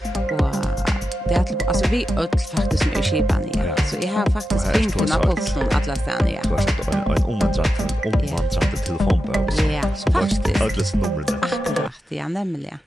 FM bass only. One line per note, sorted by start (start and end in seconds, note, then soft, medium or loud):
0.05 0.12 G1 medium
0.15 0.24 A1 medium
0.63 0.73 G1 loud
0.77 0.84 G1 medium
1.02 1.08 G1 medium
1.26 1.33 G1 medium
1.60 1.69 G1 medium
1.74 1.81 G1 medium
1.84 2.00 A1 loud
1.98 2.05 G1 medium
2.09 2.18 A1 medium
2.57 2.66 G1 loud
2.71 2.78 G1 medium
2.95 3.02 G1 medium
3.19 3.31 G1 medium
3.29 3.39 G2 medium
3.54 3.63 F1 medium
4.50 4.60 G1 loud
4.65 4.71 G1 medium
4.89 4.95 G1 medium
5.13 5.20 G1 medium
5.47 5.56 G1 medium
5.61 5.68 G1 medium
5.71 5.87 A1 loud
5.85 5.92 G1 medium
5.96 6.05 A1 medium
6.44 6.53 G1 loud
6.58 6.65 G1 medium
6.82 6.89 G1 medium
7.06 7.13 G1 medium
7.41 7.50 G1 medium
7.55 7.62 G1 medium
7.65 7.81 A1 medium
7.79 7.86 G1 medium
7.89 7.98 A1 medium
8.38 8.47 G1 loud
8.52 8.58 G1 medium
8.76 8.83 G1 loud
9.00 9.07 G1 loud
9.34 9.44 G1 medium
9.48 9.55 G1 medium
9.58 9.74 A1 loud
9.72 9.79 G1 medium
9.83 9.92 A1 medium
10.31 10.40 G1 loud
10.45 10.52 G1 medium
10.69 10.76 G1 medium
10.93 11.00 G1 loud